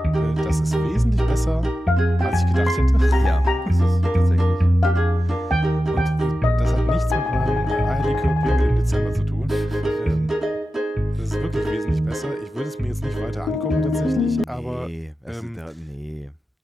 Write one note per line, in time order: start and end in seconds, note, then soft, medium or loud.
0.00 0.25 D#5 medium
0.04 0.40 D#2 loud
0.13 0.29 D#4 medium
0.13 0.29 G4 medium
0.13 0.30 A#4 medium
0.36 0.58 D#4 medium
0.36 0.59 G4 medium
0.36 0.59 A#4 loud
0.49 0.85 D#2 medium
0.71 1.00 D#4 medium
0.71 1.00 G4 medium
0.71 1.00 A#4 loud
0.95 1.67 A#1 loud
1.18 1.25 D#4 medium
1.18 1.26 G4 medium
1.18 1.26 A#4 loud
1.28 1.50 D#4 medium
1.28 1.50 G4 medium
1.28 1.51 A#4 medium
1.63 1.84 D#4 medium
1.63 1.85 G4 medium
1.63 1.85 A#4 loud
1.87 2.22 F2 medium
1.87 2.19 F5 medium
1.96 2.11 C4 medium
1.96 2.12 F4 medium
1.96 2.12 G#4 medium
2.19 2.41 C4 medium
2.19 2.41 F4 medium
2.19 2.42 G4 medium
2.19 2.32 G5 medium
2.33 2.68 F2 loud
2.33 2.68 G#5 medium
2.54 2.82 C4 medium
2.54 2.82 F4 medium
2.54 2.83 G#4 medium
2.67 3.09 C6 loud
2.78 3.49 C2 loud
2.99 3.07 C4 medium
2.99 3.07 F4 medium
2.99 3.08 G#4 medium
3.11 3.32 C4 medium
3.11 3.33 F4 medium
3.11 3.33 G4 medium
3.11 3.24 A#5 medium
3.25 3.48 G#5 medium
3.44 3.66 C4 medium
3.44 3.66 F4 medium
3.44 3.67 G4 medium
3.44 3.89 A#5 medium
3.70 4.05 F2 medium
3.79 3.94 D4 medium
3.79 3.94 F4 medium
3.79 3.95 A#4 medium
4.03 4.24 D4 medium
4.03 4.24 F4 medium
4.03 4.25 A#4 loud
4.15 4.50 F2 loud
4.38 4.65 D4 medium
4.38 4.66 F4 medium
4.38 4.66 A#4 loud
4.60 5.32 F2 loud
4.83 4.90 D4 medium
4.83 4.90 F4 medium
4.83 4.91 G4 loud
4.83 5.47 F5 medium
4.95 5.15 D4 medium
4.95 5.16 F4 medium
4.95 5.16 G#4 medium
5.29 5.49 D4 medium
5.29 5.49 F4 medium
5.29 5.50 A#4 medium
5.51 5.87 D#2 loud
5.51 5.96 G5 loud
5.62 5.76 D#4 medium
5.62 5.77 G4 medium
5.62 5.77 A#4 medium
5.86 6.06 D#4 medium
5.86 6.06 G4 medium
5.86 6.07 A#4 medium
5.96 6.32 D#2 medium
5.96 6.39 G5 medium
6.19 6.47 D#4 medium
6.19 6.47 G4 medium
6.19 6.48 A#4 medium
6.42 7.13 A#1 loud
6.42 6.88 D#5 loud
6.64 6.72 D#4 medium
6.64 6.72 G4 medium
6.64 6.73 A#4 medium
6.76 6.97 D#4 medium
6.76 6.97 G4 medium
6.76 6.98 A#4 medium
6.89 6.99 D#5 medium
7.10 7.31 D#4 medium
7.10 7.32 G4 medium
7.10 7.32 C5 medium
7.10 7.18 G#5 loud
7.19 7.25 G#5 medium
7.26 7.32 G#5 medium
7.33 7.69 G#1 loud
7.33 7.39 G#5 medium
7.40 7.47 G#5 medium
7.45 7.59 D#4 medium
7.45 7.59 G#4 medium
7.45 7.60 C5 medium
7.45 7.55 G#5 medium
7.57 7.63 G#5 medium
7.64 7.87 D#4 medium
7.64 7.88 G#4 medium
7.64 7.70 G#5 medium
7.69 7.89 D#5 medium
7.69 7.77 G#5 medium
7.78 8.14 G#1 medium
7.78 7.83 G#5 medium
7.84 7.91 G#5 medium
7.92 7.99 G#5 medium
8.00 8.29 D#4 medium
8.00 8.30 G#4 medium
8.00 8.06 G#5 medium
8.04 8.30 C5 medium
8.04 8.14 G#5 medium
8.15 8.21 G#5 medium
8.22 8.42 D#2 loud
8.22 8.27 G#5 medium
8.28 8.35 G#5 medium
8.36 8.42 G#5 medium
8.43 8.67 C2 medium
8.43 8.53 D#4 medium
8.43 8.54 G#4 medium
8.43 8.50 G#5 medium
8.48 8.55 C5 medium
8.48 8.59 G#5 medium
8.58 8.79 D#4 medium
8.58 8.79 G#4 medium
8.58 8.80 C5 medium
8.69 8.90 A#1 medium
8.92 9.13 G#1 medium
8.92 9.13 D#4 medium
8.92 9.13 G#4 medium
8.92 9.14 D#5 medium
9.15 9.86 G#1 medium
9.49 9.63 D#4 medium
9.49 9.63 G#4 medium
9.49 9.64 C5 medium
9.71 9.78 D#4 medium
9.71 9.79 G#4 medium
9.71 9.79 C5 medium
9.83 10.11 D#4 medium
9.83 10.11 G#4 medium
9.83 10.12 A#4 loud
10.06 10.24 D#2 loud
10.29 10.36 D#4 medium
10.29 10.36 G#4 medium
10.29 10.37 A#4 medium
10.41 10.61 D#4 medium
10.41 10.62 G#4 medium
10.41 10.62 D#5 medium
10.74 11.09 D#4 medium
10.74 11.09 G#4 medium
10.74 11.09 C5 medium
10.97 11.68 G#1 medium
11.31 11.45 D#4 medium
11.31 11.46 G#4 medium
11.31 11.46 C5 medium
11.53 11.61 D#4 medium
11.53 11.61 G#4 medium
11.53 11.62 A#4 medium
11.65 11.93 D#4 medium
11.65 11.93 G#4 medium
11.65 11.94 A#4 medium
11.88 12.06 D#2 medium
12.10 12.18 D#4 medium
12.10 12.18 G#4 medium
12.10 12.19 C5 medium
12.22 12.43 D#4 medium
12.22 12.43 G#4 medium
12.22 12.44 A#4 medium
12.56 12.79 D#4 medium
12.56 12.80 G#4 medium
12.56 12.80 C5 medium
12.79 13.51 G#1 medium
13.02 13.09 D#4 medium
13.02 13.09 G#4 medium
13.02 13.10 C5 medium
13.14 13.48 D#4 medium
13.14 13.49 G#4 medium
13.14 13.49 C5 medium
13.47 13.54 D#4 medium
13.56 13.62 D#4 medium
13.63 13.68 D#4 medium
13.70 14.42 D#2 medium
13.70 13.77 D#4 medium
13.70 13.85 D#4 medium
13.70 13.85 G#4 soft
13.70 13.85 C5 medium
13.78 13.84 D#4 medium
13.85 13.91 D#4 medium
13.93 14.00 D#4 medium
13.93 14.01 D#4 medium
13.93 14.01 G#4 medium
13.93 14.01 A#4 medium
14.04 14.16 C4 medium
14.04 14.25 D#4 medium
14.04 14.26 G#4 soft
14.04 14.26 C5 medium
14.16 14.38 A#3 medium
14.38 14.44 A3 medium
14.38 14.44 D#4 medium
14.38 14.44 G#4 medium
14.38 14.44 D#5 medium